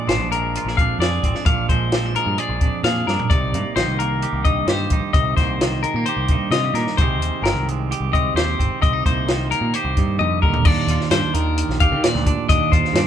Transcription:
Already playing: clean electric guitar A#2 G#3 D4
0.08 picked electric bass G#1, clean electric guitar F3 D4 C5, snare, closed hi-hat
0.19 picked electric bass A#1
0.32 clean electric guitar G#3 A#4, closed hi-hat
0.55 clean electric guitar F4, closed hi-hat
0.65 picked electric bass A#1, clean electric guitar G#4, snare
0.77 clean electric guitar F2 D4 F5, kick, closed hi-hat
0.99 picked electric bass F2, clean electric guitar G#4 D5, snare, closed hi-hat
1.23 picked electric bass G#1, clean electric guitar C4, kick, closed hi-hat
1.35 clean electric guitar D4, snare
1.46 picked electric bass A#1, clean electric guitar A#2 D4 F5, kick, closed hi-hat
1.69 picked electric bass A#1, clean electric guitar G#3 C5, kick, closed hi-hat
1.92 clean electric guitar F3 C4, snare, closed hi-hat
2.06 clean electric guitar D4
2.15 clean electric guitar G#3 A#4, closed hi-hat
2.26 picked electric bass G2
2.38 clean electric guitar G#4 D5, closed hi-hat
2.49 picked electric bass A#1
2.61 clean electric guitar F2 D4, kick, closed hi-hat
2.84 picked electric bass A#2, clean electric guitar G#4 F5, snare, closed hi-hat
3.07 picked electric bass G2, clean electric guitar D4 A#4, snare
3.19 floor tom
3.30 picked electric bass C2, clean electric guitar C3 D#4 D5, kick, closed hi-hat
3.53 picked electric bass G2, clean electric guitar A#3, closed hi-hat
3.76 picked electric bass A#1, clean electric guitar D#3 D#4 C5, snare, closed hi-hat
3.87 picked electric bass C2
3.99 clean electric guitar A#3 A#4, closed hi-hat
4.22 clean electric guitar G4, closed hi-hat
4.33 picked electric bass C2
4.45 clean electric guitar G2 D#4 D#5, kick, closed hi-hat
4.67 picked electric bass G2, clean electric guitar G4 C5, snare, closed hi-hat
4.90 picked electric bass A#1, clean electric guitar D#4, kick, closed hi-hat
5.13 picked electric bass C2, clean electric guitar C3 D#4 D#5, kick, closed hi-hat
5.37 picked electric bass C2, clean electric guitar A#3 C5, kick, snare, closed hi-hat
5.61 clean electric guitar D#3 D#4, snare, closed hi-hat
5.83 clean electric guitar G#3 A#4, closed hi-hat
5.94 picked electric bass A#2, clean electric guitar A#3
6.06 clean electric guitar G4 C5, closed hi-hat
6.17 picked electric bass C2
6.28 clean electric guitar G2 D#4, kick, closed hi-hat
6.51 picked electric bass C3, clean electric guitar F4 D#5, snare, closed hi-hat
6.64 clean electric guitar G4
6.74 picked electric bass A#2, clean electric guitar D#4 A#4, snare, closed hi-hat
6.87 snare
6.97 picked electric bass C2, clean electric guitar C3 D#3 C5, kick, closed hi-hat
7.02 clean electric guitar G#3 C4 G4
7.20 picked electric bass D#2, clean electric guitar G#3, closed hi-hat
7.42 picked electric bass G1, clean electric guitar D#3 C4 A#4, snare, closed hi-hat
7.54 picked electric bass C2
7.68 clean electric guitar G#3, closed hi-hat
7.91 clean electric guitar G4, closed hi-hat
8.00 picked electric bass C2
8.13 clean electric guitar C3 C4 D#5, kick, closed hi-hat
8.34 picked electric bass D#2, clean electric guitar G4 C5, snare, closed hi-hat
8.59 picked electric bass G1, clean electric guitar C4, kick, closed hi-hat
8.81 picked electric bass C2, clean electric guitar C3 C4 D#5, kick, closed hi-hat
8.93 clean electric guitar D#4
9.06 picked electric bass C2, clean electric guitar A#3 C5, kick, closed hi-hat
9.28 clean electric guitar D#3 D#4, snare, closed hi-hat
9.51 clean electric guitar A#3 A#4, closed hi-hat
9.61 picked electric bass A#2
9.74 clean electric guitar G4 C5, closed hi-hat
9.85 picked electric bass C2
9.97 picked electric bass G2, clean electric guitar G2 D#4, kick, closed hi-hat
10.19 picked electric bass F2, clean electric guitar C3 D#5, high tom
10.42 picked electric bass D#2, clean electric guitar D3 A#4, kick
10.54 floor tom
10.65 picked electric bass D#2, clean electric guitar D#2 D4 D5, kick, crash
10.87 picked electric bass D#2, clean electric guitar F4, closed hi-hat
11.01 snare
11.11 picked electric bass G2, clean electric guitar D4 C5, snare, closed hi-hat
11.34 picked electric bass D#2, clean electric guitar D#3 A#4, closed hi-hat
11.58 closed hi-hat
11.69 picked electric bass A#1, snare
11.80 clean electric guitar G4 F5, kick, closed hi-hat
11.92 picked electric bass D#3
12.03 clean electric guitar A#2 D5, snare, closed hi-hat
12.15 picked electric bass D2, snare
12.26 clean electric guitar D4, kick, closed hi-hat
12.49 picked electric bass D#2, clean electric guitar D#2 D4 D#5, kick, closed hi-hat
12.72 picked electric bass D#2, clean electric guitar F4 C5, kick, closed hi-hat
12.85 snare
12.93 picked electric bass G2, clean electric guitar D4, snare, closed hi-hat

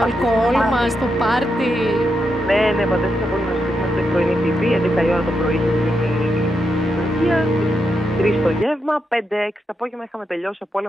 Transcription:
Already playing: synth drone A#1 F2, analog synth pad A#2 G#3 A#3 F4 A#4, synth texture A#4
1.00 analog synth pad D#4

